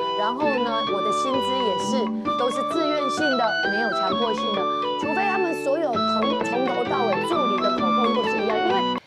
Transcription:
Already playing: B1 E3 E4 G4 B4
0.00 B5
0.40 D2 D3 A4, bodhran
0.44 A5
0.53 B4
0.58 B5
0.67 C#5 C#6
0.87 A1 D4 F#4 A4 D5 D6, bodhran
1.33 G1 G3 B4 B5, bodhran
1.60 bodhran
1.80 D2 D4 G4 B4, bodhran
2.07 bodhran
2.25 D2 D3 D5 D6, bodhran
2.38 C#5 C#6
2.48 C#5 D5, bodhran
2.54 C#5 D6
2.71 D#2 D4 F#4 A4 E5 E6, bodhran
2.97 D5 D6
3.17 E2 E3 F#5 F#6, bodhran
3.31 E5 E6
3.44 F#5 F#6, bodhran
3.63 A1 E4 G4 B4 G5 G6, bodhran
3.91 E5 E6
4.07 D2 D3 C#5
4.11 C#5 C#6, bodhran
4.22 B4
4.27 B5
4.38 C#5 C#6, bodhran
4.54 A1 D4 F#4 A4 D5 D6, bodhran
4.82 B4 B5
4.98 A4 B4
5.02 D2 D3 A4 A5, bodhran
5.48 D4 F#4 A4
5.93 A1 A3 E5 E6, bodhran
6.22 E4 A4 C#5 C#6, bodhran
6.30 B4 B5
6.39 B1 E3 A4 A5, bodhran
6.52 G4 G5
6.65 E4 F#4 A4 C#5 F#5, bodhran
6.74 F#4
6.85 E1 E3 G4 G5, bodhran
7.12 E4 G4 A4 B4 A5, bodhran
7.21 B4 B5
7.30 B1 B2 D5 E6, bodhran
7.36 D6
7.58 E4 G4 B4 E5 E6, bodhran
7.64 E5
7.69 E5
7.78 D2 D3 D5 D6, bodhran
8.03 D4 F#4 A4 C#5 D5 C#6, bodhran
8.14 B4 B5
8.23 A1 A3 A4 A5, bodhran
8.38 G4 G5
8.50 D4 F#4 A4 F#5, bodhran
8.69 B1 B2 B4 B5, bodhran

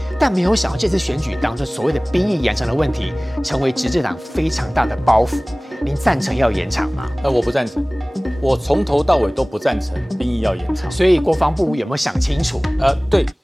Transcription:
Already playing: C2 C4 A#4 D#5
0.10 high bongo, claves
0.20 cowbell
0.35 cabasa
0.45 C2 C4, high bongo, claves
0.69 mid tom, cabasa
0.84 C2
0.93 D#4, high bongo, claves
1.08 mid tom, cowbell
1.18 C2, cabasa
1.32 high bongo, claves
1.42 D4
1.57 A#1, cabasa
1.81 high bongo, claves
1.91 C2 D4, cowbell
2.06 cabasa
2.15 mid tom, high bongo, claves
2.30 cabasa
2.40 C2 C4
2.64 mid tom, high bongo, cabasa, claves
2.79 C2, cowbell
2.89 D#4
3.03 mid tom, high bongo, claves
3.13 C2
3.37 D4
3.52 A#1, high bongo, cabasa, claves
3.62 cowbell
3.76 C4, cabasa
3.86 C2 C4, high bongo, claves
4.11 C4
4.25 cabasa
4.35 C2 C4
4.49 high bongo, claves
4.59 mid tom, cowbell, cabasa
4.74 C2
4.84 D#4, high bongo, claves
4.98 mid tom
5.08 C2, cabasa
5.32 D4, high bongo, claves
5.47 A#1, cowbell, cabasa
5.71 high bongo, claves
5.81 C2 D4
5.96 cabasa
6.06 mid tom
6.20 G3, high bongo, cabasa, claves
6.30 C2 C4, cowbell
6.54 mid tom, high bongo, cabasa, claves
6.69 C2
6.79 D#4
6.93 mid tom
7.03 C2, high bongo, claves
7.18 cowbell
7.28 D4
7.42 A#1, high bongo, cabasa, claves
7.67 cabasa
7.76 C2 D4
7.91 high bongo, claves
8.01 cowbell
8.15 G3, cabasa
8.25 C2 C4, high bongo, claves
8.49 mid tom, cabasa
8.64 C2
8.74 D#4, high bongo, claves
8.88 mid tom, cowbell
8.98 C2, cabasa
9.13 high bongo, claves
9.23 D4
9.37 A#1, cabasa
9.62 high bongo, claves
9.71 C2 D4, cowbell
9.86 cabasa
9.96 mid tom, high bongo, claves
10.10 G3, cabasa
10.20 C2 C4
10.45 mid tom, high bongo, cabasa, claves
10.59 C2, cowbell
10.69 D#4
10.84 mid tom, high bongo, claves
10.93 C2, cabasa
11.18 D4
11.32 C2, high bongo, cabasa, claves
11.42 cowbell
11.57 cabasa
11.67 A#3
12.15 C2 C4, kick
12.30 high bongo, claves
12.40 closed hi-hat, mid tom, cowbell, cabasa
12.54 C2
12.64 D#4, finger snap, kick, high bongo, claves
12.79 mid tom
12.88 C2, closed hi-hat, cabasa
13.13 D4, kick, high bongo, claves
13.27 A#1, finger snap, cowbell, cabasa

